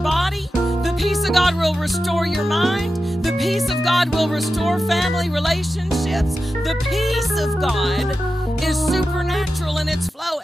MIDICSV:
0, 0, Header, 1, 5, 480
1, 0, Start_track
1, 0, Key_signature, -5, "major"
1, 0, Tempo, 446097
1, 118, Time_signature, 4, 2, 24, 8
1, 10857, End_track
2, 0, Start_track
2, 0, Title_t, "Tonewheel organ"
2, 0, Program_c, 0, 16
2, 617, Note_on_c, 0, 65, 73
2, 1055, Note_off_c, 0, 65, 0
2, 1099, Note_on_c, 0, 68, 89
2, 1398, Note_off_c, 0, 68, 0
2, 2087, Note_on_c, 0, 65, 60
2, 2511, Note_off_c, 0, 65, 0
2, 2557, Note_on_c, 0, 68, 75
2, 2848, Note_off_c, 0, 68, 0
2, 3525, Note_on_c, 0, 73, 90
2, 3950, Note_off_c, 0, 73, 0
2, 3986, Note_on_c, 0, 75, 92
2, 4282, Note_off_c, 0, 75, 0
2, 4949, Note_on_c, 0, 69, 73
2, 5381, Note_off_c, 0, 69, 0
2, 5427, Note_on_c, 0, 71, 80
2, 5610, Note_off_c, 0, 71, 0
2, 7048, Note_on_c, 0, 70, 83
2, 7179, Note_off_c, 0, 70, 0
2, 7201, Note_on_c, 0, 71, 94
2, 7335, Note_off_c, 0, 71, 0
2, 7377, Note_on_c, 0, 73, 91
2, 7658, Note_off_c, 0, 73, 0
2, 7678, Note_on_c, 0, 70, 87
2, 7814, Note_off_c, 0, 70, 0
2, 7854, Note_on_c, 0, 68, 86
2, 8136, Note_off_c, 0, 68, 0
2, 8145, Note_on_c, 0, 66, 88
2, 8287, Note_off_c, 0, 66, 0
2, 8331, Note_on_c, 0, 68, 99
2, 8615, Note_off_c, 0, 68, 0
2, 8624, Note_on_c, 0, 67, 77
2, 8767, Note_off_c, 0, 67, 0
2, 8816, Note_on_c, 0, 66, 77
2, 9098, Note_off_c, 0, 66, 0
2, 9110, Note_on_c, 0, 58, 60
2, 9250, Note_off_c, 0, 58, 0
2, 9279, Note_on_c, 0, 63, 77
2, 9569, Note_off_c, 0, 63, 0
2, 9580, Note_on_c, 0, 66, 103
2, 9725, Note_off_c, 0, 66, 0
2, 9755, Note_on_c, 0, 65, 76
2, 10047, Note_off_c, 0, 65, 0
2, 10051, Note_on_c, 0, 68, 97
2, 10143, Note_off_c, 0, 68, 0
2, 10857, End_track
3, 0, Start_track
3, 0, Title_t, "Hollow-body jazz guitar"
3, 0, Program_c, 1, 26
3, 584, Note_on_c, 1, 59, 58
3, 598, Note_on_c, 1, 65, 57
3, 603, Note_on_c, 1, 70, 67
3, 878, Note_off_c, 1, 59, 0
3, 886, Note_off_c, 1, 65, 0
3, 888, Note_off_c, 1, 70, 0
3, 1387, Note_on_c, 1, 59, 59
3, 1392, Note_on_c, 1, 65, 61
3, 1400, Note_on_c, 1, 70, 69
3, 1537, Note_off_c, 1, 59, 0
3, 1540, Note_off_c, 1, 65, 0
3, 1543, Note_off_c, 1, 70, 0
3, 2831, Note_on_c, 1, 65, 62
3, 2832, Note_on_c, 1, 58, 68
3, 2841, Note_on_c, 1, 68, 72
3, 3443, Note_off_c, 1, 58, 0
3, 3443, Note_off_c, 1, 65, 0
3, 3448, Note_off_c, 1, 68, 0
3, 4436, Note_on_c, 1, 57, 50
3, 4445, Note_on_c, 1, 63, 57
3, 4447, Note_on_c, 1, 67, 66
3, 5172, Note_off_c, 1, 57, 0
3, 5177, Note_off_c, 1, 63, 0
3, 5178, Note_off_c, 1, 67, 0
3, 6359, Note_on_c, 1, 59, 60
3, 6362, Note_on_c, 1, 63, 61
3, 6367, Note_on_c, 1, 68, 59
3, 7093, Note_off_c, 1, 59, 0
3, 7095, Note_off_c, 1, 63, 0
3, 7098, Note_off_c, 1, 68, 0
3, 9554, Note_on_c, 1, 53, 65
3, 9557, Note_on_c, 1, 60, 72
3, 9563, Note_on_c, 1, 63, 79
3, 9701, Note_off_c, 1, 53, 0
3, 9702, Note_off_c, 1, 60, 0
3, 9705, Note_off_c, 1, 63, 0
3, 10857, End_track
4, 0, Start_track
4, 0, Title_t, "Tonewheel organ"
4, 0, Program_c, 2, 16
4, 111, Note_on_c, 2, 37, 77
4, 405, Note_off_c, 2, 37, 0
4, 418, Note_on_c, 2, 37, 35
4, 503, Note_off_c, 2, 37, 0
4, 587, Note_on_c, 2, 35, 87
4, 1058, Note_off_c, 2, 35, 0
4, 1066, Note_on_c, 2, 39, 75
4, 1537, Note_off_c, 2, 39, 0
4, 1550, Note_on_c, 2, 41, 90
4, 2019, Note_off_c, 2, 41, 0
4, 2029, Note_on_c, 2, 42, 79
4, 2499, Note_off_c, 2, 42, 0
4, 2510, Note_on_c, 2, 44, 88
4, 2979, Note_off_c, 2, 44, 0
4, 2991, Note_on_c, 2, 41, 82
4, 3460, Note_off_c, 2, 41, 0
4, 3468, Note_on_c, 2, 46, 83
4, 3938, Note_off_c, 2, 46, 0
4, 3953, Note_on_c, 2, 47, 76
4, 4421, Note_off_c, 2, 47, 0
4, 4434, Note_on_c, 2, 45, 83
4, 4901, Note_off_c, 2, 45, 0
4, 4913, Note_on_c, 2, 43, 78
4, 5381, Note_off_c, 2, 43, 0
4, 5396, Note_on_c, 2, 41, 82
4, 5863, Note_off_c, 2, 41, 0
4, 5874, Note_on_c, 2, 40, 80
4, 6341, Note_off_c, 2, 40, 0
4, 6355, Note_on_c, 2, 39, 84
4, 6822, Note_off_c, 2, 39, 0
4, 6842, Note_on_c, 2, 32, 80
4, 7306, Note_off_c, 2, 32, 0
4, 7312, Note_on_c, 2, 34, 84
4, 7780, Note_off_c, 2, 34, 0
4, 7794, Note_on_c, 2, 39, 80
4, 8262, Note_off_c, 2, 39, 0
4, 8273, Note_on_c, 2, 37, 83
4, 8741, Note_off_c, 2, 37, 0
4, 8753, Note_on_c, 2, 32, 83
4, 9221, Note_off_c, 2, 32, 0
4, 9229, Note_on_c, 2, 36, 94
4, 9699, Note_off_c, 2, 36, 0
4, 9709, Note_on_c, 2, 37, 86
4, 10179, Note_off_c, 2, 37, 0
4, 10191, Note_on_c, 2, 39, 86
4, 10660, Note_off_c, 2, 39, 0
4, 10676, Note_on_c, 2, 41, 88
4, 10857, Note_off_c, 2, 41, 0
4, 10857, End_track
5, 0, Start_track
5, 0, Title_t, "Drums"
5, 112, Note_on_c, 9, 36, 24
5, 120, Note_on_c, 9, 51, 61
5, 219, Note_off_c, 9, 36, 0
5, 227, Note_off_c, 9, 51, 0
5, 590, Note_on_c, 9, 36, 21
5, 594, Note_on_c, 9, 44, 57
5, 594, Note_on_c, 9, 51, 70
5, 698, Note_off_c, 9, 36, 0
5, 701, Note_off_c, 9, 44, 0
5, 701, Note_off_c, 9, 51, 0
5, 917, Note_on_c, 9, 51, 49
5, 1024, Note_off_c, 9, 51, 0
5, 1070, Note_on_c, 9, 36, 21
5, 1072, Note_on_c, 9, 51, 56
5, 1178, Note_off_c, 9, 36, 0
5, 1179, Note_off_c, 9, 51, 0
5, 1550, Note_on_c, 9, 36, 28
5, 1555, Note_on_c, 9, 44, 56
5, 1555, Note_on_c, 9, 51, 64
5, 1657, Note_off_c, 9, 36, 0
5, 1663, Note_off_c, 9, 44, 0
5, 1663, Note_off_c, 9, 51, 0
5, 1870, Note_on_c, 9, 51, 45
5, 1978, Note_off_c, 9, 51, 0
5, 2033, Note_on_c, 9, 36, 18
5, 2042, Note_on_c, 9, 51, 58
5, 2141, Note_off_c, 9, 36, 0
5, 2150, Note_off_c, 9, 51, 0
5, 2515, Note_on_c, 9, 36, 19
5, 2523, Note_on_c, 9, 44, 61
5, 2523, Note_on_c, 9, 51, 75
5, 2623, Note_off_c, 9, 36, 0
5, 2631, Note_off_c, 9, 44, 0
5, 2631, Note_off_c, 9, 51, 0
5, 2838, Note_on_c, 9, 38, 58
5, 2946, Note_off_c, 9, 38, 0
5, 2995, Note_on_c, 9, 36, 22
5, 3001, Note_on_c, 9, 51, 62
5, 3102, Note_off_c, 9, 36, 0
5, 3108, Note_off_c, 9, 51, 0
5, 3475, Note_on_c, 9, 36, 27
5, 3485, Note_on_c, 9, 44, 55
5, 3485, Note_on_c, 9, 51, 64
5, 3583, Note_off_c, 9, 36, 0
5, 3593, Note_off_c, 9, 44, 0
5, 3593, Note_off_c, 9, 51, 0
5, 3802, Note_on_c, 9, 51, 44
5, 3910, Note_off_c, 9, 51, 0
5, 3956, Note_on_c, 9, 36, 23
5, 3959, Note_on_c, 9, 51, 62
5, 4064, Note_off_c, 9, 36, 0
5, 4067, Note_off_c, 9, 51, 0
5, 4436, Note_on_c, 9, 36, 25
5, 4439, Note_on_c, 9, 44, 53
5, 4439, Note_on_c, 9, 51, 72
5, 4544, Note_off_c, 9, 36, 0
5, 4547, Note_off_c, 9, 44, 0
5, 4547, Note_off_c, 9, 51, 0
5, 4762, Note_on_c, 9, 51, 74
5, 4870, Note_off_c, 9, 51, 0
5, 4917, Note_on_c, 9, 36, 24
5, 5025, Note_off_c, 9, 36, 0
5, 5397, Note_on_c, 9, 36, 19
5, 5398, Note_on_c, 9, 44, 50
5, 5398, Note_on_c, 9, 51, 72
5, 5505, Note_off_c, 9, 36, 0
5, 5505, Note_off_c, 9, 44, 0
5, 5505, Note_off_c, 9, 51, 0
5, 5878, Note_on_c, 9, 36, 20
5, 5878, Note_on_c, 9, 51, 61
5, 5985, Note_off_c, 9, 36, 0
5, 5985, Note_off_c, 9, 51, 0
5, 6356, Note_on_c, 9, 38, 43
5, 6359, Note_on_c, 9, 44, 51
5, 6359, Note_on_c, 9, 51, 70
5, 6360, Note_on_c, 9, 36, 21
5, 6464, Note_off_c, 9, 38, 0
5, 6466, Note_off_c, 9, 44, 0
5, 6466, Note_off_c, 9, 51, 0
5, 6467, Note_off_c, 9, 36, 0
5, 6680, Note_on_c, 9, 36, 57
5, 6788, Note_off_c, 9, 36, 0
5, 6842, Note_on_c, 9, 36, 21
5, 6847, Note_on_c, 9, 51, 59
5, 6950, Note_off_c, 9, 36, 0
5, 6955, Note_off_c, 9, 51, 0
5, 7318, Note_on_c, 9, 44, 64
5, 7318, Note_on_c, 9, 51, 65
5, 7319, Note_on_c, 9, 36, 19
5, 7425, Note_off_c, 9, 44, 0
5, 7425, Note_off_c, 9, 51, 0
5, 7427, Note_off_c, 9, 36, 0
5, 7634, Note_on_c, 9, 51, 50
5, 7741, Note_off_c, 9, 51, 0
5, 7798, Note_on_c, 9, 51, 51
5, 7800, Note_on_c, 9, 36, 24
5, 7906, Note_off_c, 9, 51, 0
5, 7907, Note_off_c, 9, 36, 0
5, 8274, Note_on_c, 9, 44, 65
5, 8274, Note_on_c, 9, 51, 71
5, 8276, Note_on_c, 9, 36, 21
5, 8381, Note_off_c, 9, 44, 0
5, 8381, Note_off_c, 9, 51, 0
5, 8384, Note_off_c, 9, 36, 0
5, 8434, Note_on_c, 9, 38, 30
5, 8542, Note_off_c, 9, 38, 0
5, 8581, Note_on_c, 9, 38, 45
5, 8689, Note_off_c, 9, 38, 0
5, 8749, Note_on_c, 9, 51, 62
5, 8751, Note_on_c, 9, 36, 19
5, 8857, Note_off_c, 9, 51, 0
5, 8859, Note_off_c, 9, 36, 0
5, 9232, Note_on_c, 9, 36, 23
5, 9232, Note_on_c, 9, 44, 63
5, 9232, Note_on_c, 9, 51, 66
5, 9340, Note_off_c, 9, 36, 0
5, 9340, Note_off_c, 9, 44, 0
5, 9340, Note_off_c, 9, 51, 0
5, 9551, Note_on_c, 9, 51, 48
5, 9659, Note_off_c, 9, 51, 0
5, 9712, Note_on_c, 9, 36, 21
5, 9713, Note_on_c, 9, 51, 59
5, 9820, Note_off_c, 9, 36, 0
5, 9820, Note_off_c, 9, 51, 0
5, 10187, Note_on_c, 9, 44, 58
5, 10187, Note_on_c, 9, 51, 78
5, 10193, Note_on_c, 9, 36, 23
5, 10295, Note_off_c, 9, 44, 0
5, 10295, Note_off_c, 9, 51, 0
5, 10301, Note_off_c, 9, 36, 0
5, 10515, Note_on_c, 9, 51, 49
5, 10623, Note_off_c, 9, 51, 0
5, 10678, Note_on_c, 9, 36, 20
5, 10685, Note_on_c, 9, 51, 64
5, 10785, Note_off_c, 9, 36, 0
5, 10792, Note_off_c, 9, 51, 0
5, 10857, End_track
0, 0, End_of_file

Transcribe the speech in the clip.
body. The peace of God will restore your mind. The peace of God will restore family relationships. The peace of God is supernatural in its flow